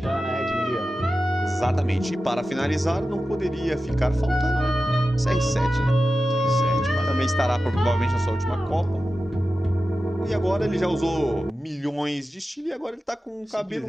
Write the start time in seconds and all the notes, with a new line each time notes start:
0.03 F#2 G#3 E4 F#4 A#4 E5
0.67 D#5
0.99 F#2 F#5
1.63 F#2
1.95 F#3
2.61 F#2
2.92 C#2
3.89 B1 A3 C#4 D#4 B4
4.29 F#5
4.61 D#5
4.85 B1
4.93 D#5
5.26 C#5
5.49 B1
5.58 B4
5.80 B2
5.89 C#5
6.44 B1
6.77 F#2
6.82 D#5
7.46 B4
7.73 F#1 G#3 B3 F4 G4 A#4
8.05 G#3 E4 F#4 A#4
8.69 F#1
9.32 F#1
9.64 F#2
10.28 F#1
10.60 C#2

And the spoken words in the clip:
já né, é de miliano. Exatamente. E para finalizar, não poderia ficar faltando, né? CR7, né? CR7, padrão. Também estará provavelmente na sua última Copa. E agora ele já usou milhões de estilo e agora ele tá com um cabelo